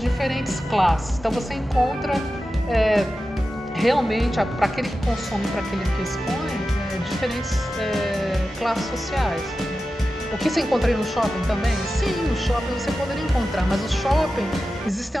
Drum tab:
CC |----------------|----------------|----------------|x---------------|
HH |o---o---o---o---|o---o---o---o---|o---o-----------|--x-x-x-x-x-x-x-|
SD |----o-------o---|----oo------o---|----oo--o---o-o-|----o-------o---|
T1 |----------------|----------------|---------o------|----------------|
T2 |----------------|----------------|-----------o----|----------------|
FT |----------------|----------------|---------------o|----------------|
BD |o-------o-o-----|o-------o-o-----|o-------o-------|o-------o-------|

CC |----------------|----------------|----------------|x---------------|
HH |x-x-x-x-x-x-x-x-|x-x-x-x-x-x-x-x-|x-x-x-x-x-x-x-x-|----o---o---o---|
SD |----o-------o---|----o-------o---|----o-------o---|----o-------o---|
T1 |----------------|----------------|----------------|----------------|
T2 |----------------|----------------|----------------|----------------|
FT |----------------|----------------|----------------|----------------|
BD |o-------o-------|o-------o-------|o-------o-----o-|o--o--o-o-------|

CC |----------------|
HH |o---o---o---o---|
SD |----o-------o---|
T1 |----------------|
T2 |----------------|
FT |----------------|
BD |o--o--o-o-------|